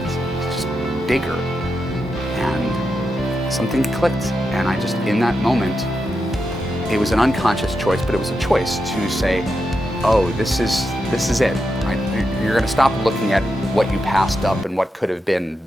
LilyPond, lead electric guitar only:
\new Staff \with { instrumentName = "Lead electric guitar" } { \time 4/4 \key f \major \tempo 4 = 115 a'4. a'8 a'4 a'8. r16 | c''4 c''4 d''4 e''4 | c''4 d''8 e''2 r8 | f''4 e''4 d''4 c''4 |
g''4 f''4 a''4. r8 | g''4 e''4 d''8 c''8 d''4 | e''2.~ e''8 r8 | }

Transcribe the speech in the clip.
It's just bigger. And something clicked. And I just, in that moment, it was an unconscious choice, but it was a choice to say, oh, this is, this is it. Right? You're going to stop looking at what you passed up and what could have been.